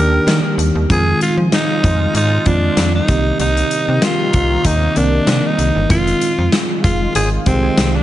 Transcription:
0.00 0.19 D#2 medium
0.00 0.89 D#3 medium
0.00 3.05 D#3 medium
0.00 0.92 A#3 medium
0.00 0.87 D4 medium
0.00 0.91 D4 medium
0.00 0.87 G4 medium
0.00 0.92 G4 medium
0.00 0.56 A#4 loud
0.27 0.40 D#3 loud
0.27 snare medium
0.27 closed hi-hat medium
0.58 0.71 D#2 medium
0.58 closed hi-hat medium
0.75 0.86 D#2 medium
0.89 1.13 F2 loud
0.89 1.90 D#3 medium
0.89 1.90 G#3 medium
0.89 3.07 G#3 medium
0.89 1.90 C4 medium
0.89 3.07 F4 medium
0.89 1.91 F4 medium
0.89 1.20 G#4 loud
0.89 kick medium
0.89 closed hi-hat medium
1.21 1.36 F4 medium
1.21 closed hi-hat medium
1.37 1.48 F3 medium
1.52 2.12 D#4 loud
1.52 snare loud
1.52 closed hi-hat medium
1.84 2.07 F2 medium
1.84 kick medium
1.84 closed hi-hat medium
2.14 2.38 G#2 loud
2.14 2.49 D#4 loud
2.14 closed hi-hat loud
2.46 2.69 F2 medium
2.46 3.07 D#3 medium
2.46 3.09 G#3 medium
2.46 3.08 C4 medium
2.46 2.95 D4 medium
2.46 3.09 F4 medium
2.46 kick medium
2.46 closed hi-hat medium
2.77 3.01 F2 loud
2.77 snare medium
2.77 closed hi-hat medium
2.95 3.37 D#4 medium
3.08 3.32 C2 medium
3.08 5.87 C3 medium
3.08 4.09 D#3 medium
3.08 5.87 D#3 medium
3.08 4.09 A#3 medium
3.08 5.87 A#3 medium
3.08 4.09 C4 medium
3.08 4.10 G4 medium
3.08 kick medium
3.08 closed hi-hat medium
3.40 3.63 C2 loud
3.40 4.05 D#4 loud
3.40 closed hi-hat medium
3.57 closed hi-hat soft
3.71 closed hi-hat medium
3.88 3.99 C3 medium
4.02 4.68 F4 medium
4.02 snare loud
4.02 closed hi-hat medium
4.33 4.57 C2 medium
4.33 kick medium
4.33 closed hi-hat medium
4.65 4.88 D#2 loud
4.65 4.99 D#4 loud
4.65 kick medium
4.65 closed hi-hat loud
4.96 5.20 C2 medium
4.96 5.72 D#3 medium
4.96 5.72 A#3 medium
4.96 5.73 C4 medium
4.96 5.48 D4 medium
4.96 5.73 A#4 medium
4.96 closed hi-hat medium
5.27 5.40 C3 loud
5.27 snare medium
5.27 closed hi-hat medium
5.46 5.90 D#4 medium
5.58 5.71 C2 medium
5.58 closed hi-hat medium
5.76 5.86 G1 medium
5.89 6.13 F1 loud
5.89 6.90 D#3 medium
5.89 8.03 D#3 medium
5.89 6.90 G#3 medium
5.89 8.03 G#3 medium
5.89 6.91 C4 medium
5.89 6.91 F4 medium
5.89 8.03 F4 medium
5.89 6.54 F4 loud
5.89 kick medium
5.89 closed hi-hat medium
6.07 closed hi-hat soft
6.21 closed hi-hat medium
6.38 6.49 F2 medium
6.52 snare loud
6.52 closed hi-hat medium
6.84 7.07 F1 medium
6.84 7.13 F4 medium
6.84 kick medium
6.84 closed hi-hat medium
7.15 7.39 G#1 medium
7.15 7.30 G#4 medium
7.15 closed hi-hat loud
7.46 7.70 C2 medium
7.46 8.03 D#3 medium
7.46 8.03 G#3 medium
7.46 8.03 C4 medium
7.46 7.97 C4 medium
7.46 7.54 G4 medium
7.46 kick medium
7.46 closed hi-hat medium
7.54 8.03 G#4 medium
7.78 8.01 C2 loud
7.78 snare loud
7.78 closed hi-hat medium
7.96 8.03 D4 medium

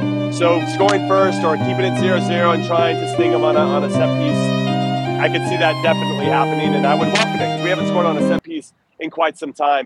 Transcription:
0.00 1.57 B2 soft
0.00 0.27 G3 soft
0.00 0.66 D4 soft
0.00 0.44 D5 soft
0.42 0.83 D#4 soft
0.42 0.62 D#5 soft
0.60 0.82 G5 medium
0.80 1.44 D4 soft
0.80 1.20 F5 soft
1.18 1.40 G5 medium
1.22 1.61 G3 soft
1.39 1.57 G#5 soft
1.57 3.90 B2 soft
1.57 1.98 G5 soft
1.97 2.62 G3 soft
1.97 2.19 D#5 soft
2.17 2.39 F5 soft
2.38 3.01 F4 soft
2.38 2.74 D#5 soft
2.75 3.17 G4 soft
2.75 3.15 F5 medium
3.14 3.55 D5 medium
3.18 3.79 F4 soft
3.53 3.95 G3 soft
3.53 3.90 C5 medium
3.90 6.19 C3 soft
3.90 4.29 D5 medium
4.28 4.92 G3 soft
4.28 4.68 D#5 medium
4.67 5.31 D#4 soft
4.67 5.07 F5 medium
5.06 5.46 F4 soft
5.06 5.46 G5 medium
5.44 6.07 D#4 soft
5.44 5.66 G#5 medium
5.65 5.85 C6 medium
5.84 6.23 G3 soft
5.84 6.22 A#5 medium
6.22 7.35 D#3 soft
6.22 6.85 G5 medium
6.64 7.01 G3 soft
6.83 7.02 F5 medium
7.00 7.35 G3 soft
7.00 7.35 D#4 soft
7.00 7.22 D#5 medium
7.21 7.42 G5 medium
7.39 8.39 D#3 soft
7.39 7.59 F5 medium
7.60 7.79 D#5 medium
7.77 8.19 G3 soft
7.77 8.21 D5 medium
8.19 8.39 G3 soft
8.19 8.39 C4 soft
8.19 8.39 C5 medium

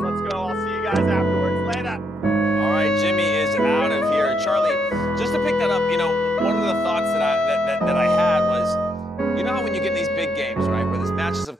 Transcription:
0.00 0.88 E1 medium
0.00 0.88 E2 medium
0.00 0.89 G#3 soft
0.00 0.89 B3 soft
0.00 0.89 E4 soft
0.00 0.35 G#4 medium
0.48 0.94 A4 medium
0.92 2.19 F#1 medium
0.92 2.19 F#2 medium
0.92 2.19 A3 medium
0.92 2.19 B3 medium
0.92 2.20 D#4 medium
0.92 1.97 B4 loud
2.23 4.87 G#1 medium
2.23 4.87 G#2 medium
2.23 3.60 C#5 loud
3.58 4.87 G#3 medium
3.58 4.88 B3 medium
3.58 4.88 E4 medium
3.58 3.83 B4 loud
3.82 4.04 C#5 medium
4.02 4.27 D#5 loud
4.25 4.48 E5 loud
4.47 4.71 D#5 loud
4.70 4.90 C#5 loud
4.91 7.76 E1 medium
4.91 7.76 E2 medium
4.91 6.40 B4 loud
6.39 7.76 G#3 medium
6.39 7.77 B3 medium
6.39 7.77 E4 medium
6.39 7.80 E5 loud
7.80 10.53 F1 medium
7.80 10.53 F2 medium
7.80 8.88 D#5 loud
9.18 10.52 G#3 medium
9.18 10.53 B3 medium
9.18 10.53 C#4 medium
9.18 10.52 C#5 medium
10.55 11.45 F#1 medium
10.55 11.45 F#2 medium
10.55 11.45 F#3 soft
10.55 11.45 A3 soft
10.55 11.45 C#4 soft
10.55 11.04 F#4 medium
11.02 11.45 G#4 medium

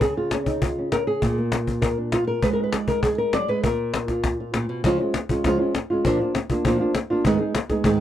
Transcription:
0.01 1.21 C#3 medium
0.01 0.16 G#4 loud
0.01 cajon bass loud
0.17 0.32 F4 medium
0.31 0.46 C#4 medium
0.31 cajon slap loud
0.46 0.62 D#4 medium
0.46 cajon bass medium
0.62 0.92 F4 medium
0.62 cajon bass loud
0.78 1.21 C#4 medium
0.92 1.07 A#4 loud
0.92 cajon slap medium
1.07 1.37 G#4 loud
1.22 2.42 A#2 medium
1.22 cajon bass loud
1.38 2.41 A#3 soft
1.52 cajon slap loud
1.67 1.81 F4 soft
1.67 cajon bass medium
1.82 1.97 A#4 medium
1.82 cajon bass loud
1.97 2.12 D4 medium
2.12 2.27 F4 medium
2.12 cajon slap medium
2.27 2.43 A#4 loud
2.43 3.47 G#3 medium
2.43 2.53 B4 loud
2.43 cajon bass loud
2.53 2.63 A#4 medium
2.59 3.62 D#4 medium
2.59 2.73 B4 medium
2.73 2.88 D5 loud
2.73 cajon slap loud
2.88 3.03 A#4 loud
2.88 cajon bass medium
3.03 3.18 G#4 medium
3.03 cajon bass loud
3.18 3.33 A#4 loud
3.33 3.48 F#3 medium
3.33 3.48 D5 loud
3.33 cajon slap medium
3.48 3.63 G#3 medium
3.48 3.64 B4 loud
3.64 4.53 A#2 medium
3.64 4.24 A#4 loud
3.64 cajon bass loud
3.94 cajon slap loud
4.08 4.39 F4 medium
4.08 cajon bass medium
4.08 cajon slap soft
4.24 cajon bass loud
4.24 cajon slap soft
4.40 4.85 F4 medium
4.54 4.69 A#2 medium
4.54 cajon slap medium
4.69 4.84 B2 medium
4.84 4.98 C#3 medium
4.84 4.99 F3 medium
4.84 4.99 G#3 medium
4.84 4.99 C#4 loud
4.84 4.98 F4 medium
4.84 cajon bass loud
4.99 5.14 G#3 soft
4.99 5.14 C#4 medium
4.99 5.14 F4 medium
5.14 muted nylon-string guitar stroke medium
5.14 cajon slap loud
5.29 5.45 G#3 medium
5.29 5.45 C#4 medium
5.29 5.44 F4 medium
5.29 cajon bass medium
5.44 5.59 C#3 medium
5.44 5.59 F3 medium
5.44 5.59 G#3 medium
5.44 5.59 C#4 medium
5.44 5.58 F4 loud
5.44 cajon bass loud
5.44 cajon slap soft
5.60 5.74 G#3 medium
5.60 5.74 C#4 medium
5.60 5.74 F4 medium
5.75 muted nylon-string guitar stroke medium
5.75 cajon slap loud
5.90 6.05 G#3 medium
5.90 6.05 C#4 medium
5.90 6.04 F4 medium
6.04 6.19 A#2 medium
6.04 6.19 F3 medium
6.04 6.19 A#3 loud
6.04 6.20 D4 loud
6.04 6.19 F4 medium
6.04 cajon bass loud
6.20 6.35 A#3 medium
6.20 6.35 D4 medium
6.20 6.34 F4 medium
6.35 muted nylon-string guitar stroke medium
6.35 cajon slap loud
6.50 6.65 A#3 medium
6.50 6.65 D4 medium
6.50 6.64 F4 medium
6.50 cajon bass medium
6.65 6.79 A#2 medium
6.65 6.79 F3 medium
6.65 6.80 A#3 medium
6.65 6.79 D4 loud
6.65 6.78 F4 loud
6.65 cajon bass loud
6.80 6.94 A#3 soft
6.80 6.94 D4 medium
6.80 6.94 F4 medium
6.95 muted nylon-string guitar stroke medium
6.95 cajon slap loud
7.10 7.25 A#3 medium
7.10 7.25 D4 medium
7.10 7.24 F4 medium
7.25 7.39 G#2 loud
7.25 7.40 D#3 medium
7.25 7.40 G#3 medium
7.25 7.40 B3 medium
7.25 7.39 D#4 loud
7.25 7.38 G#4 medium
7.25 cajon bass medium
7.39 7.54 G#3 medium
7.39 7.54 B3 soft
7.39 7.54 D#4 medium
7.39 7.54 G#4 medium
7.55 muted nylon-string guitar stroke medium
7.55 cajon slap loud
7.70 7.84 G#3 soft
7.70 7.84 B3 medium
7.70 7.85 D#4 medium
7.70 7.84 G#4 medium
7.70 cajon bass medium
7.70 cajon slap soft
7.84 7.99 G#2 medium
7.84 7.99 D#3 loud
7.84 8.00 G#3 loud
7.84 8.00 B3 loud
7.84 7.99 D#4 medium
7.84 7.98 G#4 loud
7.84 cajon bass loud

